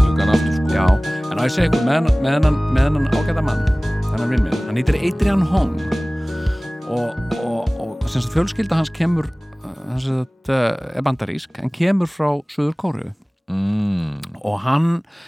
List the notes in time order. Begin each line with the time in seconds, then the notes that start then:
Already playing: D#6
0.00 D#2 D#3, closed hi-hat
0.17 G#6, snare
0.32 D#3, cross-stick, snare, closed hi-hat
0.66 F#3 F#6, closed hi-hat
0.88 kick
1.03 D#3 G#6, closed hi-hat
1.22 D#6, closed hi-hat
1.38 D#3 F#6, closed hi-hat
1.59 A#1
1.72 A#3, cross-stick, snare, closed hi-hat
2.08 C#4, kick, closed hi-hat
2.43 G#1 G#2 D#6, kick, closed hi-hat
2.78 G#2, kick, closed hi-hat
2.98 G#6
3.12 G#2, cross-stick, snare, closed hi-hat
3.44 D#3 F#6, closed hi-hat
3.67 F#1, kick
3.82 G#1 G#2 G#6, closed hi-hat
4.02 D#6, closed hi-hat
4.16 G#2 F#6, closed hi-hat
4.38 kick
4.52 F#3, cross-stick, snare, closed hi-hat
4.87 G#3, kick, closed hi-hat
5.21 D#2 D#3 D#6, kick, closed hi-hat
5.57 D#2 D#3, kick, closed hi-hat
5.77 G#6, snare
5.90 D#3, cross-stick, snare, closed hi-hat
6.27 F#3 F#6, closed hi-hat
6.46 kick
6.61 D#3 G#6, closed hi-hat
6.81 D#6, closed hi-hat
6.96 D#3 F#6, closed hi-hat
7.17 A#1
7.30 A#3, cross-stick, snare, closed hi-hat
7.66 C#4, kick, closed hi-hat
8.01 G#1 G#2 D#6, kick, closed hi-hat
8.36 G#2, kick, closed hi-hat
8.54 G#6
8.71 G#2, cross-stick, snare, closed hi-hat
9.06 D#3 F#6, closed hi-hat
9.25 F#1, kick
9.40 G#1 G#2 G#6, closed hi-hat
9.59 D#6, closed hi-hat
9.72 F#6, closed hi-hat
9.76 G#2
9.96 kick
10.10 F#3, cross-stick, snare, closed hi-hat
10.45 G#3, kick, open hi-hat
10.78 D#2 D#6, kick, closed hi-hat
10.82 D#3
11.15 D#2 D#3, kick, closed hi-hat
11.33 G#6, snare
11.48 D#3, cross-stick, snare, closed hi-hat
11.82 F#3 F#6, closed hi-hat
12.05 kick
12.20 D#3 G#6, closed hi-hat
12.39 D#6, closed hi-hat
12.54 D#3 F#6, closed hi-hat
12.75 A#1
12.88 A#3, cross-stick, snare, closed hi-hat
13.25 C#4, kick, closed hi-hat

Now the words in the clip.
gluggan aftur, sko. Já, en á ég segja ykkur, með, með, hennan, með hennan ágæta mann, hennan vinn minn, hann heitir Adrian Hong og, og, og sem sagt fjölskylda hans kemur, uh, hans sagt, uh, er bandarísk, hann kemur frá Suður Kóru Mm. og hann